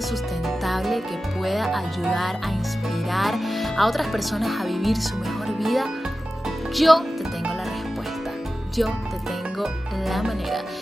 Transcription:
<<
  \new Staff \with { instrumentName = "Fiddle" } { \time 3/4 \key a \major \tempo 4 = 150 b'2 r8 cis''8~ | cis''8 e''8 a''8 b''8 b''4 | r8 cis''8 b'8 cis''4 e''8~ | e''4. r4. |
r2. | r2. | r2. | r2. |
r2. | }
  \new Staff \with { instrumentName = "Mandolin" } { \time 3/4 \key a \major r4 <b fis' d'' fis''>8 r8 <b fis' d'' fis''>8 r8 | r4 <b fis' d'' fis''>8 r8 <b fis' d'' fis''>8 r8 | r4 <a e' cis'' a''>8 r8 <a e' cis'' a''>8 r8 | r4 <a e' cis'' a''>8 r8 <a e' cis'' a''>8 r8 |
r4 <cis' a' e'' b''>8 r8 <cis' a' e'' b''>8 r8 | r4 <cis' a' e'' b''>8 r8 <cis' a' e'' b''>8 r8 | r4 <cis' a' e'' b''>8 r8 <cis' a' e'' b''>8 r8 | r4 <cis' a' e'' b''>8 r8 <cis' a' e'' b''>8 r8 |
r4 <b fis' d'' fis''>8 r8 <b fis' d'' fis''>8 r8 | }
  \new Staff \with { instrumentName = "Five-string banjo" } { \time 3/4 \key a \major << { r2. | r2. | r2. | r2. |
r8 b'4. a'8 b'8 | cis''4 a'8 cis''4. | b'8 a'4. b'4 | r4 a'4 b'8 cis''8 |
b'4 r8 cis''8 d''4 | } \\ { b8 fis'8 a'8 fis'8 b8 a'8 | d'8 fis'8 a'8 b8 fis'8 b8 | a8 cis'8 e'8 a8 cis'8 a8 | a8 cis'8 e'8 a8 cis'8 a8 |
a4 e'8 a'4. | r8 a'4. a8 e'8~ | e'4 e'8 cis'4 e'8 | a4. a'4. |
r8 a'8 fis'4. fis'8 | } >> }
  \new Staff \with { instrumentName = "Steel-string acoustic guitar" } { \time 3/4 \key a \major << { r4 <fis b d' fis'>4 <fis b d' fis'>4 | r2. | r4 <e a cis' e'>4 <e a cis' e'>4 | r4 <e a cis' e'>8 <cis' e'>8 <e a cis' e'>4 |
r4 <e b cis' e'>4 <e b cis' e'>4 | r4 <e b cis' e'>4 <e b cis' e'>4 | r4 <e b cis' e'>8 <cis' e'>8 <e b cis' e'>4 | r2. |
r4 <fis b d' fis'>8 <d' fis'>8 <fis b d' fis'>8 <d' fis'>8 | } \\ { b,2 r4 | fis,4 cis4 gis,4 | a,2 r4 | e,2 r4 |
a,2 r4 | e,2 r4 | a,2 r4 | e,4 gis,4 a,4 |
b,2 r4 | } >> }
  \new Staff \with { instrumentName = "Upright bass" } { \clef bass \time 3/4 \key a \major b,,2. | fis,2. | a,,2. | e,,2. |
a,,2. | e,,2. | a,,2. | e,,2. |
b,,2. | }
>>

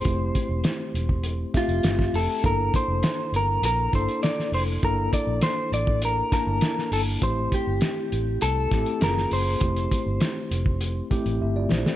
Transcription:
<<
  \new Staff \with { instrumentName = "Clean electric guitar" } { \time 4/4 \key g \dorian \tempo 4 = 100 c''2~ c''8 f'4 a'8 | bes'8 c''4 bes'8 bes'8 c''8 d''8 c''8 | bes'8 d''8 c''8 d''8 bes'8 bes'4 a'8 | c''8 g'4. a'4 ais'8 c''8~ |
c''2~ c''8 r4. | }
  \new Staff \with { instrumentName = "Tine electric piano" } { \time 4/4 \key g \dorian << { r1 | r1 | r1 | r1 |
r2. <g' e''>16 <f' d''>16 <e' c''>16 <c' a'>16 | } \\ { <a c' e' g'>4. r4 <a c' g' e''>4 r8 | <bes d' e' a'>4. r4 <bes d' e' a'>4 r8 | <bes d' e' a'>4. r4 <bes d' e' a''>4 r8 | <a c' e' g'>4. r4 <a c' e' g'>8 <ais cis' eis' gis'>4 |
<a c' e' g'>4. r4 <a c' e' g'>4 r8 | } >> }
  \new Staff \with { instrumentName = "Fingered electric bass" } { \clef bass \time 4/4 \key g \dorian f,,8 r16 e,,16 r8 e,,4 r16 f,,16 g,,8 f,,16 r16 | g,,8 r16 f,,16 r8 g,,8 bes,,8 g,,16 r8. f,,8 | g,,8 r16 bes,,16 r8 a,,4 r16 g,,16 r8 g,,8 | a,,8 r16 g,,16 r8 a,,8 c,8 a,,16 r16 fis,,8 fis,,8 |
f,,8 r16 g,,16 r8 f,,4 r16 a,,16 g,,8 bes,,16 r16 | }
  \new DrumStaff \with { instrumentName = "Drums" } \drummode { \time 4/4 <hh bd>8 <hh bd>8 <hh sn>8 hh16 bd16 hh8 <hh bd sn>16 hh16 <hh sn>16 <bd sn>16 hho8 | <hh bd>8 <hh bd>8 <hh sn>8 hh8 hh8 <hh bd>16 hh16 <hh sn>16 sn16 hho8 | <hh bd>8 <hh bd>8 <hh sn>8 hh16 bd16 hh8 <hh bd sn>8 <hh sn>16 sn16 hho8 | <hh bd>8 <hh bd>8 <hh sn>8 hh8 hh8 <hh bd sn>16 hh16 <hh sn>16 sn16 hho8 |
<hh bd>16 hh16 <hh bd>8 <hh sn>8 hh16 bd16 hh8 <hh bd>16 hh16 r8 sn16 sn16 | }
>>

